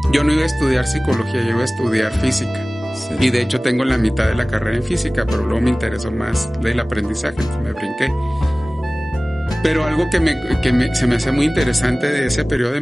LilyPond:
<<
  \new Staff \with { instrumentName = "Harmonica" } { \time 12/8 \key c \major \tempo 4. = 57 b''8 a''8 g''8 a''8 a''8 e''2. r8 | r1 r4 a''8 b''8~ | b''8 a''8 f''8 a''8 a''8 fis''2. r8 | }
  \new Staff \with { instrumentName = "Tine electric piano" } { \time 12/8 \key c \major <e' g' bes' d''>8 <e' g' bes' d''>8 <e' g' bes' d''>8 <e' g' bes' d''>8 <e' g' bes' d''>8 <e' g' bes' d''>8 <e' g' bes' e''>8 <e' g' bes' e''>8 <e' g' bes' e''>8 <e' g' bes' e''>8 <e' g' bes' d''>8 <e' g' bes' d''>8 | <f' a' b' d''>8 <f' a' b' d''>8 <f' a' b' e''>8 <f' a' b' d''>8 <f' a' b' d''>8 <f' a' b' d''>8 <f' a' b' e''>8 <f' a' b' d''>8 <f' a' b' d''>8 <f' a' b' d''>8 <f' a' b' d''>8 <f' a' b' e''>8 | <fis' a' c'' e''>8 <fis' a' c'' e''>8 <fis' a' c'' e''>8 <fis' a' c'' e''>8 <fis' a' c'' fis''>8 <fis' a' c'' e''>8 <fis' a' c'' e''>8 <fis' a' c'' e''>8 <fis' a' c'' e''>8 <fis' a' c'' e''>8 <fis' a' c'' e''>8 <fis' a' c'' e''>8 | }
  \new Staff \with { instrumentName = "Clean electric guitar" } { \time 12/8 \key c \major <c bes d' e'>8 r4 <bes d' e'>8 <c bes d' e'>8 r8 <c bes d' e'>8 r4 <bes d' e'>8 r4 | <g b f' a'>8 r4 <b f' a'>8 <g b f' a'>8 r8 <g b f' a'>8 r4 <b f' a'>8 r4 | <d fis c' e'>8 r4 <fis c' e'>8 <d fis c' e'>8 r8 <d fis c' e'>8 r4 <fis c' e'>8 r4 | }
  \new Staff \with { instrumentName = "Tonewheel organ" } { \time 12/8 \key c \major <bes d' e'>1. | <a b f'>1. | <e fis c'>1. | }
  \new Staff \with { instrumentName = "Fingered electric bass" } { \clef bass \time 12/8 \key c \major c,4 c,8 g,4. g,4. g,8 r8 c,8 | g,,4 g,,8 d,4. d,4. d,8 r8 cis,8 | d,4 d,8 a,,4. a,,4. a,,8 r8 a,,8 | }
  \new DrumStaff \with { instrumentName = "Drums" } \drummode { \time 12/8 <hh bd>4 hh8 <hh sn>4 hh8 <hh bd>4 hh8 <hh sn>4 <hh sn>8 | <hh bd>4 hh8 <hh sn>4 hh8 <hh bd>4 hh8 <hh sn>4 hh8 | <hh bd>4 hh8 <hh sn>4 <hh bd>8 <hh bd>4 hh8 <hh sn>4 <hh sn>8 | }
>>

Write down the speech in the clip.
yo no iba a estudiar psicología, yo iba a estudiar física. Sí. Y de hecho tengo la mitad de la carrera en física, pero luego me interesó más el aprendizaje, entonces me brinqué. Pero algo que, me, que me, se me hace muy interesante de ese periodo de